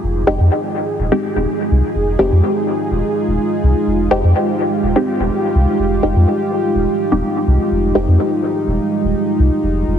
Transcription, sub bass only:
0, 0, Header, 1, 2, 480
1, 0, Start_track
1, 0, Key_signature, -4, "minor"
1, 0, Tempo, 480000
1, 30, Time_signature, 4, 2, 24, 8
1, 9986, End_track
2, 0, Start_track
2, 0, Title_t, "Sub bass"
2, 0, Program_c, 0, 38
2, 31, Note_on_c, 0, 29, 95
2, 234, Note_off_c, 0, 29, 0
2, 271, Note_on_c, 0, 29, 102
2, 378, Note_off_c, 0, 29, 0
2, 398, Note_on_c, 0, 41, 86
2, 492, Note_off_c, 0, 41, 0
2, 990, Note_on_c, 0, 27, 86
2, 1097, Note_off_c, 0, 27, 0
2, 1357, Note_on_c, 0, 27, 87
2, 1452, Note_off_c, 0, 27, 0
2, 1709, Note_on_c, 0, 36, 87
2, 1817, Note_off_c, 0, 36, 0
2, 1950, Note_on_c, 0, 29, 90
2, 2153, Note_off_c, 0, 29, 0
2, 2190, Note_on_c, 0, 29, 98
2, 2297, Note_off_c, 0, 29, 0
2, 2318, Note_on_c, 0, 41, 85
2, 2412, Note_off_c, 0, 41, 0
2, 2910, Note_on_c, 0, 27, 84
2, 3017, Note_off_c, 0, 27, 0
2, 3278, Note_on_c, 0, 27, 89
2, 3372, Note_off_c, 0, 27, 0
2, 3631, Note_on_c, 0, 36, 84
2, 3737, Note_off_c, 0, 36, 0
2, 3870, Note_on_c, 0, 29, 95
2, 4073, Note_off_c, 0, 29, 0
2, 4110, Note_on_c, 0, 29, 105
2, 4217, Note_off_c, 0, 29, 0
2, 4237, Note_on_c, 0, 41, 84
2, 4332, Note_off_c, 0, 41, 0
2, 4830, Note_on_c, 0, 27, 86
2, 4937, Note_off_c, 0, 27, 0
2, 5198, Note_on_c, 0, 27, 88
2, 5292, Note_off_c, 0, 27, 0
2, 5549, Note_on_c, 0, 36, 85
2, 5657, Note_off_c, 0, 36, 0
2, 5789, Note_on_c, 0, 29, 93
2, 5993, Note_off_c, 0, 29, 0
2, 6029, Note_on_c, 0, 29, 101
2, 6137, Note_off_c, 0, 29, 0
2, 6157, Note_on_c, 0, 41, 88
2, 6251, Note_off_c, 0, 41, 0
2, 6750, Note_on_c, 0, 27, 84
2, 6857, Note_off_c, 0, 27, 0
2, 7118, Note_on_c, 0, 27, 91
2, 7212, Note_off_c, 0, 27, 0
2, 7470, Note_on_c, 0, 36, 84
2, 7577, Note_off_c, 0, 36, 0
2, 7710, Note_on_c, 0, 29, 93
2, 7914, Note_off_c, 0, 29, 0
2, 7951, Note_on_c, 0, 29, 101
2, 8057, Note_off_c, 0, 29, 0
2, 8078, Note_on_c, 0, 41, 89
2, 8172, Note_off_c, 0, 41, 0
2, 8670, Note_on_c, 0, 27, 88
2, 8777, Note_off_c, 0, 27, 0
2, 9038, Note_on_c, 0, 27, 86
2, 9132, Note_off_c, 0, 27, 0
2, 9390, Note_on_c, 0, 36, 89
2, 9497, Note_off_c, 0, 36, 0
2, 9629, Note_on_c, 0, 29, 94
2, 9833, Note_off_c, 0, 29, 0
2, 9869, Note_on_c, 0, 29, 103
2, 9977, Note_off_c, 0, 29, 0
2, 9986, End_track
0, 0, End_of_file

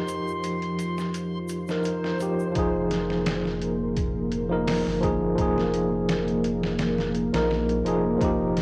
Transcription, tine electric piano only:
0, 0, Header, 1, 2, 480
1, 0, Start_track
1, 0, Key_signature, -4, "minor"
1, 0, Tempo, 705882
1, 1739, Time_signature, 4, 2, 24, 8
1, 5860, End_track
2, 0, Start_track
2, 0, Title_t, "Tine electric piano"
2, 0, Program_c, 0, 4
2, 0, Control_c, 0, 64, 127
2, 0, Note_on_c, 0, 53, 72
2, 0, Note_on_c, 0, 63, 70
2, 0, Note_on_c, 0, 67, 84
2, 0, Note_on_c, 0, 70, 75
2, 981, Note_off_c, 0, 53, 0
2, 992, Note_off_c, 0, 63, 0
2, 1003, Note_off_c, 0, 67, 0
2, 1145, Note_on_c, 0, 53, 80
2, 1154, Note_on_c, 0, 63, 70
2, 1163, Note_off_c, 0, 70, 0
2, 1163, Note_on_c, 0, 70, 86
2, 1472, Note_off_c, 0, 53, 0
2, 1476, Note_off_c, 0, 63, 0
2, 1480, Note_off_c, 0, 70, 0
2, 1492, Note_on_c, 0, 53, 75
2, 1502, Note_on_c, 0, 63, 64
2, 1512, Note_on_c, 0, 67, 85
2, 1705, Note_off_c, 0, 53, 0
2, 1713, Note_off_c, 0, 63, 0
2, 1713, Note_on_c, 0, 53, 82
2, 1719, Note_off_c, 0, 67, 0
2, 1737, Note_on_c, 0, 63, 77
2, 1747, Control_c, 0, 64, 0
2, 1758, Note_on_c, 0, 68, 96
2, 1868, Control_c, 0, 64, 127
2, 2899, Note_off_c, 0, 53, 0
2, 2911, Note_off_c, 0, 63, 0
2, 2922, Note_off_c, 0, 68, 0
2, 3055, Note_on_c, 0, 53, 84
2, 3068, Note_on_c, 0, 63, 81
2, 3076, Note_on_c, 0, 70, 93
2, 3387, Note_off_c, 0, 53, 0
2, 3393, Note_off_c, 0, 63, 0
2, 3397, Note_off_c, 0, 70, 0
2, 3407, Note_on_c, 0, 53, 85
2, 3420, Note_on_c, 0, 63, 71
2, 3430, Note_on_c, 0, 68, 86
2, 3626, Note_off_c, 0, 53, 0
2, 3632, Note_off_c, 0, 63, 0
2, 3638, Note_off_c, 0, 68, 0
2, 3640, Note_on_c, 0, 53, 85
2, 3661, Note_on_c, 0, 63, 77
2, 3684, Note_on_c, 0, 68, 88
2, 4823, Note_off_c, 0, 53, 0
2, 4833, Note_off_c, 0, 63, 0
2, 4845, Note_off_c, 0, 68, 0
2, 4983, Note_on_c, 0, 53, 81
2, 4992, Note_on_c, 0, 63, 80
2, 5003, Note_on_c, 0, 70, 92
2, 5311, Note_off_c, 0, 53, 0
2, 5315, Note_off_c, 0, 63, 0
2, 5321, Note_off_c, 0, 70, 0
2, 5339, Note_on_c, 0, 53, 86
2, 5346, Note_on_c, 0, 63, 74
2, 5359, Note_on_c, 0, 68, 90
2, 5552, Note_off_c, 0, 53, 0
2, 5556, Note_off_c, 0, 63, 0
2, 5562, Note_off_c, 0, 68, 0
2, 5563, Note_on_c, 0, 53, 85
2, 5587, Control_c, 0, 64, 0
2, 5587, Note_on_c, 0, 63, 79
2, 5606, Note_on_c, 0, 67, 96
2, 5707, Control_c, 0, 64, 127
2, 5860, Note_off_c, 0, 53, 0
2, 5860, Note_off_c, 0, 63, 0
2, 5860, Note_off_c, 0, 67, 0
2, 5860, End_track
0, 0, End_of_file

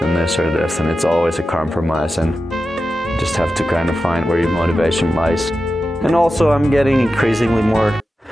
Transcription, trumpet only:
0, 0, Header, 1, 2, 480
1, 0, Start_track
1, 0, Tempo, 552486
1, 12, Time_signature, 4, 2, 24, 8
1, 6951, End_track
2, 0, Start_track
2, 0, Title_t, "Trumpet"
2, 0, Program_c, 0, 56
2, 25, Note_on_c, 0, 70, 85
2, 499, Note_on_c, 0, 68, 71
2, 512, Note_off_c, 0, 70, 0
2, 1455, Note_off_c, 0, 68, 0
2, 2182, Note_on_c, 0, 72, 84
2, 2309, Note_on_c, 0, 73, 80
2, 2322, Note_off_c, 0, 72, 0
2, 2423, Note_on_c, 0, 72, 82
2, 2436, Note_off_c, 0, 73, 0
2, 2660, Note_on_c, 0, 73, 85
2, 2673, Note_off_c, 0, 72, 0
2, 2900, Note_on_c, 0, 72, 85
2, 2913, Note_off_c, 0, 73, 0
2, 3262, Note_on_c, 0, 70, 76
2, 3275, Note_off_c, 0, 72, 0
2, 3622, Note_on_c, 0, 69, 74
2, 3635, Note_off_c, 0, 70, 0
2, 3858, Note_on_c, 0, 72, 88
2, 3871, Note_off_c, 0, 69, 0
2, 4097, Note_on_c, 0, 69, 69
2, 4110, Note_off_c, 0, 72, 0
2, 4139, Note_on_c, 0, 66, 58
2, 4152, Note_off_c, 0, 69, 0
2, 4219, Note_on_c, 0, 69, 72
2, 4232, Note_off_c, 0, 66, 0
2, 5534, Note_off_c, 0, 69, 0
2, 6012, Note_on_c, 0, 72, 93
2, 6132, Note_on_c, 0, 70, 84
2, 6145, Note_off_c, 0, 72, 0
2, 6245, Note_on_c, 0, 68, 87
2, 6258, Note_off_c, 0, 70, 0
2, 6485, Note_on_c, 0, 65, 81
2, 6498, Note_off_c, 0, 68, 0
2, 6722, Note_off_c, 0, 65, 0
2, 6727, Note_on_c, 0, 66, 91
2, 6951, Note_off_c, 0, 66, 0
2, 6951, End_track
0, 0, End_of_file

